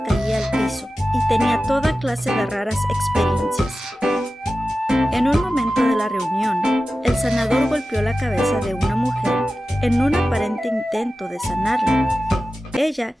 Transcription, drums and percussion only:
0.09 kick loud
0.09 cross-stick loud
0.09 closed hi-hat medium
0.09 cabasa medium
0.09 long guiro medium
0.33 closed hi-hat medium
0.33 cabasa soft
0.53 open hi-hat medium
0.53 cabasa soft
0.76 closed hi-hat soft
0.76 cabasa medium
0.97 closed hi-hat medium
0.97 cabasa medium
1.20 closed hi-hat soft
1.20 cabasa soft
1.40 closed hi-hat medium
1.40 cabasa medium
1.64 cabasa medium
1.83 kick loud
1.83 cross-stick loud
1.83 closed hi-hat medium
1.83 cabasa medium
2.07 closed hi-hat medium
2.07 cabasa medium
2.26 closed hi-hat medium
2.26 cabasa medium
2.50 closed hi-hat soft
2.50 cabasa medium
2.71 closed hi-hat medium
2.71 cabasa medium
2.94 closed hi-hat medium
2.94 cabasa soft
3.15 closed hi-hat medium
3.15 cabasa medium
3.37 cabasa medium
3.58 kick loud
3.58 cross-stick loud
3.58 closed hi-hat medium
3.58 cabasa medium
3.58 long guiro medium
3.81 closed hi-hat medium
3.81 cabasa soft
4.01 open hi-hat medium
4.01 cabasa soft
4.25 closed hi-hat soft
4.25 cabasa medium
4.46 closed hi-hat medium
4.46 cabasa medium
4.68 closed hi-hat soft
4.68 cabasa soft
4.89 closed hi-hat medium
4.89 cabasa medium
5.12 cross-stick medium
5.12 cabasa medium
5.32 kick loud
5.32 cross-stick loud
5.32 closed hi-hat medium
5.32 cabasa medium
5.56 closed hi-hat medium
5.56 cabasa medium
5.76 closed hi-hat medium
5.76 cabasa medium
5.99 cabasa medium
6.20 closed hi-hat medium
6.20 cabasa medium
6.43 closed hi-hat medium
6.43 cabasa soft
6.65 closed hi-hat medium
6.65 cabasa medium
6.86 cabasa medium
7.06 kick loud
7.06 cross-stick loud
7.06 closed hi-hat medium
7.06 cabasa medium
7.06 long guiro medium
7.31 closed hi-hat medium
7.31 cabasa soft
7.50 open hi-hat medium
7.50 cabasa soft
7.75 cabasa medium
7.94 closed hi-hat medium
7.94 cabasa medium
8.17 closed hi-hat soft
8.17 cabasa soft
8.38 closed hi-hat medium
8.38 cabasa medium
8.61 cross-stick medium
8.61 cabasa medium
8.81 kick loud
8.81 cross-stick loud
8.81 closed hi-hat medium
8.81 cabasa medium
9.05 closed hi-hat medium
9.05 cabasa medium
9.24 closed hi-hat medium
9.24 cabasa soft
9.48 cabasa medium
9.68 closed hi-hat medium
9.68 cabasa medium
9.92 closed hi-hat medium
9.92 cabasa soft
10.13 closed hi-hat medium
10.13 cabasa soft
10.35 cabasa medium
11.43 closed hi-hat medium
11.43 cabasa medium
11.65 closed hi-hat soft
11.65 cabasa soft
11.87 closed hi-hat medium
11.87 cabasa medium
12.10 cabasa medium
12.30 kick loud
12.30 cross-stick loud
12.30 closed hi-hat loud
12.30 cabasa medium
12.53 closed hi-hat medium
12.53 cabasa medium
12.72 cabasa medium

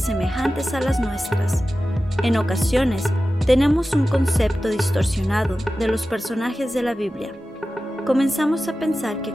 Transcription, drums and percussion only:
0.23 kick medium
0.38 shaker soft
0.45 cross-stick loud
0.59 shaker soft
0.67 cross-stick medium
0.81 cross-stick medium
0.81 shaker medium
0.88 kick loud
1.03 cross-stick medium
1.03 shaker soft
1.25 shaker medium
1.32 cross-stick loud
1.53 kick loud
1.68 shaker soft
1.97 kick medium
2.11 shaker medium
2.19 cross-stick loud
2.33 shaker soft
2.41 cross-stick medium
2.55 shaker medium
2.62 kick loud
2.76 cross-stick medium
2.76 shaker soft
2.98 shaker medium
3.05 cross-stick medium
3.41 kick loud
3.41 shaker medium
3.71 kick medium
3.85 shaker medium
3.93 cross-stick medium
4.07 shaker soft
4.14 cross-stick medium
4.28 cross-stick medium
4.28 shaker medium
4.36 kick loud
4.50 cross-stick medium
4.50 shaker soft
4.72 shaker medium
4.79 cross-stick loud
5.01 kick loud
5.15 shaker medium
5.23 shaker soft
5.45 kick medium
5.45 cross-stick medium
5.59 shaker medium
5.67 cross-stick medium
5.81 shaker soft
5.89 cross-stick medium
6.03 shaker medium
6.25 cross-stick medium
6.25 shaker soft
6.46 shaker soft
6.90 shaker soft
7.33 shaker medium
7.55 shaker soft
7.63 cross-stick medium
7.77 cross-stick medium
7.77 shaker soft
7.99 cross-stick soft
7.99 shaker soft
8.20 shaker medium
8.64 shaker medium
9.07 shaker medium
9.29 shaker soft

